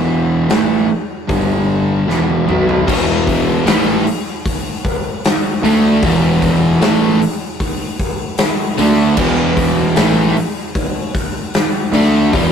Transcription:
Already playing: E1 E2 B2 E3
0.49 A1 A2 E3 A3, snare, open hi-hat
1.28 G1 G2 D3 G3, kick, open hi-hat
2.07 E1 E2 B2 E3, snare
2.30 high tom
2.47 B1 B2 F#3 B3, mid tom
2.69 floor tom
2.87 E1 E2 B2 E3, kick, crash
3.27 kick, open hi-hat
3.66 A1 A2 E3 A3, snare, open hi-hat
4.07 open hi-hat
4.46 kick, open hi-hat
4.85 kick, open hi-hat
5.24 snare, open hi-hat
5.62 D2 D3 A3 D4, open hi-hat
6.02 E1 E2 B2 E3, kick, open hi-hat
6.42 kick, open hi-hat
6.79 A1 A2 E3 A3, snare, open hi-hat
7.22 open hi-hat
7.60 kick, open hi-hat
7.99 kick, open hi-hat
8.38 snare, open hi-hat
8.77 D2 D3 A3 D4, open hi-hat
9.17 E1 E2 B2 E3, kick, crash
9.57 kick, open hi-hat
9.96 A1 A2 E3 A3, snare, open hi-hat
10.37 open hi-hat
10.75 kick, open hi-hat
11.15 kick, open hi-hat
11.54 snare, open hi-hat
11.92 D2 D3 A3 D4, open hi-hat
12.32 E1 E2 B2 E3, kick, open hi-hat

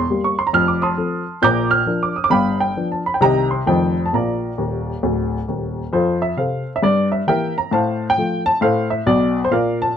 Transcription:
Already playing: C6
0.10 G3 A#3 G4
0.24 C#6
0.39 C6
0.47 A#5
0.53 F1 F2 F6
0.68 D6
0.82 A5 C6 D#6
0.97 F3 C4 A4
1.42 A#1 A#2 A#5 D6 G6
1.71 F6
1.86 F3 D4 A#4
2.03 D6
2.16 D#6
2.24 D6
2.30 G1 G2 F5 G5 B5
2.60 G5
2.77 F3 D4 B4
2.92 A5
3.06 B5
3.14 G5
3.21 C2 C3 D#3 C4 G4 D#5 G5 A#5
3.51 C6
3.66 F1 F2 D#3 C4 A4 C5 D#5 G5
4.06 A5
4.13 A#1 A#2 D5 F5 A#5
4.58 D#1 D#2
5.03 D1 D2
5.48 D#1 D#2
5.93 F2 F4 A4 C5
6.22 E5
6.37 C3 C4 A4 C5 F5
6.76 E5
6.83 G2 D5
7.12 E5
7.27 E3 A#3 G4 A#4 E5 G5
7.58 A#5
7.71 A2 C5 F5 A5
8.10 G5
8.17 F3 A3 F4
8.46 A5
8.61 A2 A4 C5 F5
8.90 E5
9.06 B1 B2 D5
9.45 C5
9.51 A#2 A#4 D5 F5
9.82 A5

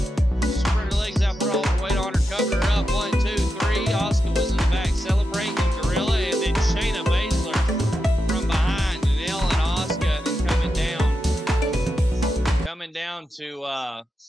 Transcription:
Already playing: D3 A3 F#4 B4 C#5
0.06 closed hi-hat
0.17 kick, closed hi-hat
0.31 B1
0.42 A3 C#4 D4 B4, open hi-hat
0.55 B1, closed hi-hat
0.66 kick, clap, closed hi-hat
0.91 F#1, kick, open hi-hat
1.04 closed hi-hat
1.16 kick, closed hi-hat
1.40 A3 C#4 D4 B4, open hi-hat
1.53 A3 C#4 D4 A4, clap, closed hi-hat
1.65 kick, clap, closed hi-hat
1.78 closed hi-hat
1.90 F#1 A3 C4 G4 B4, open hi-hat
2.03 closed hi-hat
2.14 A1 A3 C4 E4 G4 B5, kick, closed hi-hat, crash
2.27 closed hi-hat
2.39 A3 C4 G4 B4, closed hi-hat, open hi-hat
2.52 A1 D5, closed hi-hat
2.63 kick, snare, clap, closed hi-hat
2.76 high conga
2.88 E1 C5, closed hi-hat, open hi-hat
3.01 snare, closed hi-hat
3.12 A3 C4 G4 B4, kick, closed hi-hat
3.37 C2, snare, closed hi-hat, open hi-hat, high conga
3.50 closed hi-hat
3.61 C5, kick, snare, clap, closed hi-hat
3.75 A3 C4 G4 D5, closed hi-hat
3.86 A2 E5, closed hi-hat, open hi-hat, low conga
4.00 closed hi-hat, high conga
4.11 kick, closed hi-hat
4.24 A1
4.35 A3 C4 G4 C5, closed hi-hat, open hi-hat
4.49 A1, closed hi-hat
4.60 kick, snare, clap, closed hi-hat
4.73 snare, high conga
4.85 E1, kick, closed hi-hat, open hi-hat
4.98 snare, closed hi-hat
5.09 kick, closed hi-hat
5.34 open hi-hat, high conga
5.47 snare, clap, closed hi-hat
5.58 C5, kick, snare, clap, closed hi-hat
5.72 snare, closed hi-hat
5.83 G1, closed hi-hat, open hi-hat, low conga
5.96 A3 C4 G4 B4, closed hi-hat, high conga
6.08 A1 G4, kick, closed hi-hat
6.15 F#4
6.21 G4, closed hi-hat
6.32 A3 C4 G4 B4, closed hi-hat, open hi-hat
6.45 A1, closed hi-hat
6.56 A4, kick, snare, clap, closed hi-hat
6.69 high conga
6.81 E1, closed hi-hat, open hi-hat
6.94 snare, closed hi-hat
7.06 A3 C4 G4 B4 C5, kick, closed hi-hat
7.31 C2, snare, closed hi-hat, open hi-hat, high conga
7.44 closed hi-hat
7.55 kick, snare, clap, closed hi-hat
7.68 A3 C4 G4 D5, closed hi-hat
7.79 A2, closed hi-hat, open hi-hat, low conga
7.93 closed hi-hat, high conga
8.04 E5, kick, closed hi-hat
8.18 A1
8.29 A3 C4 G4 B4, closed hi-hat, open hi-hat
8.42 A1, closed hi-hat
8.53 kick, snare, clap, closed hi-hat
8.67 snare, high conga
8.78 E1, kick, closed hi-hat, open hi-hat
8.90 snare, closed hi-hat
9.03 kick, closed hi-hat
9.27 open hi-hat, high conga
9.40 E1, snare, clap, closed hi-hat
9.52 kick, snare, clap, closed hi-hat
9.65 A1, snare, closed hi-hat
9.77 closed hi-hat, open hi-hat, low conga
9.90 A3 C#4 D4 B4, closed hi-hat, high conga
10.01 B1 D3 B3 F#4 A4 C#5, kick, closed hi-hat
10.14 closed hi-hat
10.26 A3 C#4 D4 B4, closed hi-hat, open hi-hat
10.39 B1, closed hi-hat
10.50 B4, kick, snare, clap, closed hi-hat
10.64 high conga
10.75 F#1, closed hi-hat, open hi-hat
10.88 snare, closed hi-hat
10.99 A3 C#4 D4 A4 B4, kick, closed hi-hat
11.24 D2, snare, closed hi-hat, open hi-hat, high conga
11.37 closed hi-hat
11.48 A4, kick, snare, clap, closed hi-hat
11.62 A3 C#4 D4 D5, closed hi-hat
11.73 F#1 B4, closed hi-hat, open hi-hat, low conga
11.86 closed hi-hat, high conga
11.98 kick, closed hi-hat
12.11 B1
12.22 A3 C#4 D4 B4, closed hi-hat, open hi-hat
12.36 B1, closed hi-hat
12.47 kick, snare, clap, closed hi-hat
12.60 snare, high conga

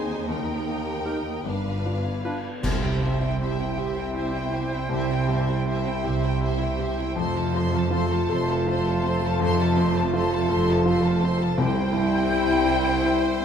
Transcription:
Already playing: D#2 D#3 C4 D#4 G#4 C5 D#5 G#5 C6
0.09 D#4
0.28 D#2 D#3 A#3 G4 A#4 G5
0.49 A#3
0.67 A#3 D#4 G4
0.87 G4
1.05 A#3 D#4 G4 A#4 G5
1.26 D#5
1.45 G1 G2 B3 D4 F4 B4 F5
1.65 D3
1.85 B3 D4 F4
2.04 D4
2.24 B3 D4 F4 B4 F5
2.44 B4
2.62 C2 C3 G3 E4 G4 C5 E5 G5, concert bass drum, crash
2.83 E4 E5 G5
3.01 G2 G3 G4 C5 E5
3.20 E4 E5 G5
3.39 C4 E4 G4 C5 E5
3.58 E4 E5 G5
3.77 C2 C3 E4 G4 C5 E5
3.97 E4 E5 G5
4.14 E4 G4 C5 E5
4.34 E4 E5 G5
4.52 C4 E4 G4 C5 E5
4.72 E4 E5 G5
4.89 C2 C3 G4 C5
4.94 E5
5.09 E4 E5 G5
5.28 G2 G3 G4 C5 E5
5.47 E4 E5 G5
5.65 C4 E4 G4 C5 E5
5.85 E4 E5 G5
6.03 C2 C3 E4 G4 C5 E5
6.22 E4 E5 G5
6.41 E4 G4 C5 E5
6.59 E4 E5 G5
6.78 C4 E4 G4 C5 E5
6.98 E4 E5 G5
7.15 F1 F2 F3 A3 F4 A4 C5 A5
7.19 C6
7.34 F4 A4 A5
7.53 C3 C4 A4 C5 C6
7.72 F4 A4 A5
7.90 F4 A4 C5
7.94 C6
8.10 F4 A4 A5
8.29 F1 F2 A4 C5 C6
8.49 F4 A4 A5
8.66 F4 A4 C5
8.71 C6
8.86 F4 A4 A5
9.03 C4 A4 C5 C6
9.23 F4 A4 A5
9.40 F1 F2 F3 A4 C5 C6
9.60 F4 A4 A5
9.76 C3 C4 A4 C5 C6
9.95 F4 A4 A5
10.13 F4 A4 C5 C6
10.32 F4 A4 A5
10.49 F1 F2 A4 C5 C6
10.67 F4 A4 A5
10.85 F4 A4 C5 C6
11.03 F4 A4 A5
11.20 C4 A4 C5 C6
11.39 F4 A4 A5
11.55 C2 C3 G3 E4 C5 G5
11.93 G2 G3
12.29 C4 E4
12.65 E4 G4
13.02 E4 G4
13.39 C4 E4

